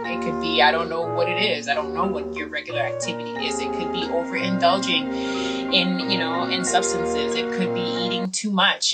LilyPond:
<<
  \new Staff \with { instrumentName = "Flugelhorn" } { \time 5/8 \key ees \dorian \tempo 4 = 91 f'4 ges'8 aes'8 r8 | ges'4 r8 des''8 bes'8 | aes'4 bes'8 c''4 | bes'4 r8 bes'8 ges'8 |
f'4 ges'8 c'8 f'8 | }
  \new Staff \with { instrumentName = "Marimba" } { \time 5/8 \key ees \dorian bes4 bes'4 bes8~ | bes8 ges'8 ees'8 f'8 bes8 | bes4 bes'4 bes8~ | bes8 ges'8 ees'8 f'8 bes8 |
bes4 bes'4 bes8 | }
  \new Staff \with { instrumentName = "String section" } { \time 5/8 \key ees \dorian r2 r8 | r2 r8 | <ges ees' f''>2~ <ges ees' f''>8~ | <ges ees' f''>2~ <ges ees' f''>8~ |
<ges ees' f''>2~ <ges ees' f''>8 | }
  \new Staff \with { instrumentName = "French horn" } { \time 5/8 \key ees \dorian r2 r8 | r2 r8 | c'2~ c'8~ | c'2~ c'8 |
bes2~ bes8 | }
  \new Staff \with { instrumentName = "Bass clarinet" } { \clef bass \time 5/8 \key ees \dorian ees,4. bes,4 | ees,4. bes,4 | ees,4. bes,4 | ees,4. bes,4 |
ees,4. bes,4 | }
>>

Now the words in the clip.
It could be, I don't know what it is. I don't know what your regular activity is. It could be overindulging in, you know, in substances. It could be eating too much.